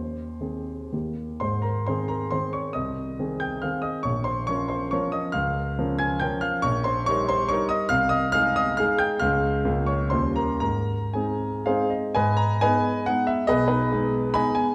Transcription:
0.00 0.39 D#2 soft
0.00 0.91 C5 medium
0.41 0.88 D#3 soft
0.41 0.89 C4 soft
0.41 0.89 G#4 soft
0.92 1.40 D#2 soft
0.92 1.37 D#3 soft
0.92 1.38 A#3 soft
0.92 1.38 G4 soft
1.40 1.86 G#2 medium
1.40 1.62 C5 medium
1.40 1.64 C6 medium
1.62 1.86 A#4 medium
1.62 1.86 A#5 medium
1.86 2.29 D#3 soft
1.86 2.29 C4 soft
1.86 2.29 G#4 soft
1.86 2.09 C5 medium
1.86 2.10 C6 medium
2.08 2.30 A#4 medium
2.08 2.31 A#5 medium
2.31 2.71 D#3 soft
2.31 2.72 C4 soft
2.31 2.72 G#4 soft
2.31 2.52 C5 medium
2.31 2.53 C6 medium
2.53 2.74 C#5 medium
2.53 2.75 C#6 medium
2.73 3.18 C2 medium
2.73 3.38 D#5 medium
2.73 3.41 D#6 medium
3.19 3.60 D#3 soft
3.19 3.60 C4 soft
3.19 3.60 G#4 soft
3.40 3.62 G5 medium
3.40 3.63 G6 medium
3.62 4.01 D#3 soft
3.62 4.01 C4 soft
3.62 4.01 G#4 medium
3.62 3.83 F5 medium
3.62 3.84 F6 medium
3.82 4.03 D#5 medium
3.82 4.04 D#6 medium
4.03 4.47 A#1 medium
4.03 4.24 C#5 medium
4.03 4.25 C#6 medium
4.24 4.46 C5 medium
4.24 4.47 C6 medium
4.47 4.89 F3 soft
4.47 4.89 C#4 soft
4.47 4.90 A#4 medium
4.47 4.69 C#5 medium
4.47 4.70 C#6 medium
4.68 4.91 C5 medium
4.68 4.92 C6 medium
4.91 5.32 F3 medium
4.91 5.32 C#4 medium
4.91 5.32 A#4 medium
4.91 5.13 C#5 medium
4.91 5.14 C#6 medium
5.12 5.34 D#5 medium
5.12 5.35 D#6 medium
5.32 5.77 C#2 medium
5.32 5.96 F5 medium
5.32 5.99 F6 loud
5.79 6.18 F3 medium
5.79 6.18 C#4 medium
5.79 6.19 A#4 medium
5.99 6.20 G#5 medium
5.99 6.21 G#6 loud
6.20 6.61 F3 medium
6.20 6.61 C#4 medium
6.20 6.61 A#4 medium
6.20 6.42 G5 medium
6.20 6.42 G6 medium
6.41 6.63 F5 medium
6.41 6.63 F6 loud
6.62 7.06 A#1 medium
6.62 6.84 C#5 medium
6.62 6.85 C#6 loud
6.84 7.06 C5 medium
6.84 7.07 C6 loud
7.06 7.47 G3 medium
7.06 7.47 D#4 medium
7.06 7.47 A#4 medium
7.06 7.28 C#5 medium
7.06 7.29 C#6 loud
7.29 7.49 C5 medium
7.29 7.50 C6 loud
7.49 7.87 G3 medium
7.49 7.87 D#4 medium
7.49 7.87 A#4 medium
7.49 7.69 C#5 medium
7.49 7.70 C#6 loud
7.69 7.89 D#5 medium
7.69 7.90 D#6 loud
7.89 8.33 C2 medium
7.89 8.10 F5 loud
7.89 8.11 F6 loud
8.09 8.32 D#5 medium
8.09 8.34 D#6 loud
8.32 8.75 G#3 medium
8.32 8.76 D#4 medium
8.32 8.76 G#4 medium
8.32 8.56 F5 medium
8.32 8.56 F6 loud
8.56 8.78 D#5 medium
8.56 8.79 D#6 loud
8.77 9.17 G#3 medium
8.77 9.17 D#4 medium
8.77 9.18 G#4 medium
8.77 8.99 F5 medium
8.77 9.00 F6 loud
8.98 9.19 G5 medium
8.98 9.20 G6 loud
9.20 9.63 C#2 medium
9.20 9.62 G#3 medium
9.20 9.62 C#4 medium
9.20 9.62 G#4 medium
9.20 9.85 F5 medium
9.20 9.89 F6 loud
9.65 10.12 C#2 medium
9.65 10.10 A#3 medium
9.65 10.10 C#4 medium
9.65 10.10 F4 medium
9.86 10.11 C#5 medium
9.86 10.12 C#6 medium
10.10 10.61 D#2 medium
10.10 10.59 G3 soft
10.10 10.59 C#4 soft
10.10 10.59 F4 soft
10.10 10.35 C5 medium
10.10 10.36 C6 medium
10.36 10.60 A#4 medium
10.36 10.59 A#5 medium
10.60 11.14 G#2 medium
10.60 11.11 A#4 medium
10.60 11.14 A#5 medium
11.13 11.63 G#3 soft
11.13 11.63 C4 soft
11.13 11.64 D#4 medium
11.13 11.65 G#4 soft
11.13 11.91 G#5 medium
11.66 12.12 G#3 soft
11.66 12.12 C4 medium
11.66 12.12 D#4 medium
11.66 11.90 G#4 medium
11.66 11.90 C5 medium
11.66 11.91 F5 medium
11.90 12.14 D#5 medium
12.15 12.61 G#2 medium
12.15 12.37 B4 medium
12.15 12.37 D#5 medium
12.15 12.38 G#5 loud
12.37 12.62 A#5 loud
12.61 13.04 G#3 medium
12.61 13.05 B3 medium
12.61 13.05 D#4 medium
12.61 13.05 B4 medium
12.61 13.05 D#5 medium
12.61 13.07 G#5 loud
13.06 13.46 G#3 medium
13.06 13.46 B3 medium
13.06 13.46 D#4 medium
13.06 13.28 F#5 loud
13.27 13.49 E5 medium
13.47 13.91 B1 medium
13.47 13.67 G#4 medium
13.47 13.66 B4 medium
13.47 13.69 D#5 loud
13.68 13.91 D#4 medium
13.68 14.11 G#4 medium
13.68 14.13 B4 medium
13.92 14.32 G#3 medium
13.92 14.32 B3 medium
13.92 14.32 D#4 medium
14.34 14.74 G#3 medium
14.34 14.74 B3 medium
14.34 14.75 D#4 medium
14.34 14.55 D#5 medium
14.34 14.53 G#5 medium
14.34 14.56 B5 loud
14.55 14.75 G#5 medium

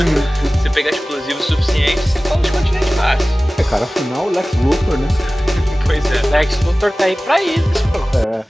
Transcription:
0.00 0.52 G1 loud
0.00 0.51 F#4 medium
0.00 2.02 G4 medium
0.00 0.51 A4 medium
0.00 2.02 D5 medium
0.07 snare loud
0.07 ride medium
0.16 snare loud
0.16 ride medium
0.35 ride medium
0.45 snare medium
0.54 0.71 A1 loud
0.54 2.04 B4 medium
0.54 2.04 C5 medium
0.54 kick loud
0.54 ride medium
0.73 ride medium
0.92 snare loud
0.92 ride medium
1.02 ride soft
1.11 ride medium
1.30 ride medium
1.40 snare medium
1.49 kick medium
1.49 ride medium
1.59 kick medium
1.68 1.85 A1 medium
1.68 snare loud
1.68 ride medium
1.78 kick loud
1.87 2.33 F1 medium
1.87 snare loud
1.87 ride medium
1.97 snare loud
1.97 ride medium
2.06 3.56 G4 medium
2.06 3.56 G#4 medium
2.06 3.56 A#4 medium
2.06 3.56 D#5 medium
2.06 kick loud
2.06 open hi-hat medium
2.16 snare soft
2.25 snare loud
2.25 ride medium
2.35 3.22 G#1 loud
2.35 kick medium
2.44 snare loud
2.44 ride medium
2.54 snare loud
2.54 ride medium
2.63 kick medium
2.73 ride medium
2.82 snare medium
2.82 ride medium
2.87 snare medium
2.87 ride medium
2.92 snare medium
2.92 ride medium
2.96 snare medium
2.96 ride medium
3.01 ride medium
3.20 3.41 A#1 loud
3.20 snare loud
3.20 ride medium
3.30 ride soft
3.39 3.48 D2 loud
3.39 ride medium
3.49 snare soft
3.58 3.75 E1 loud
3.58 6.58 F#4 medium
3.58 8.24 G4 medium
3.58 6.58 A4 medium
3.58 8.09 D5 medium
3.58 kick loud
3.58 crash medium
3.58 ride medium
3.77 ride medium
3.96 snare loud
3.96 ride medium
4.06 ride soft
4.15 ride medium
4.34 ride medium
4.44 snare medium
4.53 kick loud
4.53 ride medium
4.62 kick loud
4.72 4.89 E1 medium
4.72 snare loud
4.72 ride medium
4.81 kick loud
4.91 5.37 E1 medium
4.91 ride medium
5.10 kick loud
5.10 open hi-hat medium
5.20 snare soft
5.29 ride medium
5.38 6.44 G1 loud
5.38 ride soft
5.48 snare loud
5.48 ride medium
5.57 kick loud
5.67 ride medium
5.86 kick loud
5.86 ride medium
5.95 ride soft
6.05 snare loud
6.05 ride medium
6.14 snare loud
6.14 ride medium
6.24 snare loud
6.24 ride medium
6.43 6.60 F#1 medium
6.43 ride medium
6.52 snare medium
6.61 6.79 A1 medium
6.61 8.12 B4 medium
6.61 8.12 C5 medium
6.61 kick loud
6.61 ride medium
6.80 ride medium
6.99 snare loud
6.99 ride medium
7.09 ride soft
7.18 ride medium
7.37 ride medium
7.47 snare medium
7.56 kick medium
7.56 ride medium
7.66 kick loud
7.75 7.93 A1 medium
7.75 snare loud
7.75 ride medium
7.85 kick medium
7.94 8.24 F1 medium
7.94 ride medium
8.13 8.24 G#4 medium
8.13 8.24 A#4 medium
8.13 8.24 D#5 medium
8.13 kick loud
8.13 open hi-hat medium

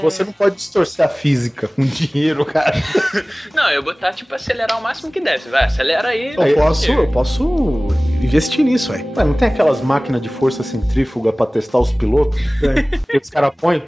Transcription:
0.39 13.04 A3 medium
0.47 13.04 B4 medium
0.57 13.04 E4 medium
1.01 13.04 C5 medium
1.23 13.04 G5 medium
5.60 5.77 A1 medium
6.58 7.39 A1 medium
7.43 7.86 E1 medium
7.89 8.18 D2 loud
8.21 8.38 A1 medium
9.19 9.52 A1 medium
10.82 10.99 A1 medium
11.80 12.61 A1 medium
12.64 13.04 E1 medium

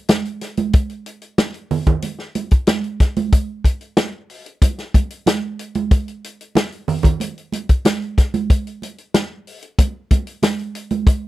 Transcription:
0.09 snare loud
0.09 closed hi-hat loud
0.09 high conga medium
0.25 closed hi-hat soft
0.41 snare soft
0.41 closed hi-hat medium
0.57 closed hi-hat medium
0.57 high conga medium
0.73 kick loud
0.73 closed hi-hat medium
0.90 closed hi-hat soft
1.06 closed hi-hat medium
1.22 closed hi-hat soft
1.38 snare loud
1.38 closed hi-hat medium
1.38 high conga medium
1.54 closed hi-hat soft
1.71 open hi-hat medium
1.71 low conga medium
1.87 kick medium
1.87 closed hi-hat medium
1.87 low conga loud
2.02 closed hi-hat medium
2.02 muted conga soft
2.19 snare soft
2.35 closed hi-hat medium
2.35 muted conga medium
2.51 kick medium
2.51 closed hi-hat medium
2.67 snare loud
2.67 closed hi-hat loud
2.67 high conga medium
2.84 closed hi-hat soft
3.00 kick medium
3.00 snare soft
3.00 closed hi-hat medium
3.16 closed hi-hat medium
3.16 high conga medium
3.33 kick loud
3.33 closed hi-hat medium
3.64 kick medium
3.64 closed hi-hat medium
3.81 closed hi-hat soft
3.97 snare loud
3.97 closed hi-hat medium
3.97 high conga medium
4.30 open hi-hat medium
4.46 closed hi-hat medium
4.62 kick loud
4.62 closed hi-hat loud
4.62 muted conga medium
4.78 snare soft
4.78 closed hi-hat soft
4.94 kick loud
4.94 closed hi-hat medium
4.94 muted conga medium
5.10 closed hi-hat medium
5.26 snare loud
5.26 closed hi-hat loud
5.26 high conga medium
5.59 closed hi-hat medium
5.75 closed hi-hat medium
5.75 high conga medium
5.91 kick loud
5.91 closed hi-hat medium
6.08 closed hi-hat soft
6.24 closed hi-hat medium
6.41 closed hi-hat soft
6.55 snare loud
6.55 closed hi-hat loud
6.55 high conga medium
6.72 closed hi-hat soft
6.88 open hi-hat medium
6.88 low conga medium
7.03 kick medium
7.03 closed hi-hat medium
7.03 low conga loud
7.20 closed hi-hat loud
7.20 muted conga soft
7.38 closed hi-hat soft
7.52 closed hi-hat medium
7.52 muted conga medium
7.69 kick medium
7.69 closed hi-hat medium
7.85 snare loud
7.85 closed hi-hat loud
7.85 high conga medium
8.02 closed hi-hat soft
8.18 kick medium
8.18 snare soft
8.18 closed hi-hat medium
8.34 closed hi-hat medium
8.34 high conga medium
8.50 kick loud
8.50 closed hi-hat medium
8.67 closed hi-hat soft
8.82 closed hi-hat medium
8.82 muted conga soft
8.98 closed hi-hat soft
9.14 snare loud
9.14 closed hi-hat loud
9.14 high conga medium
9.47 open hi-hat medium
9.62 closed hi-hat medium
9.79 kick loud
9.79 closed hi-hat loud
9.79 muted conga medium
10.11 kick medium
10.11 closed hi-hat medium
10.11 muted conga medium
10.27 closed hi-hat medium
10.43 snare loud
10.43 closed hi-hat loud
10.43 high conga medium
10.59 closed hi-hat soft
10.75 closed hi-hat medium
10.90 closed hi-hat medium
10.90 high conga medium
11.07 kick loud
11.07 closed hi-hat medium

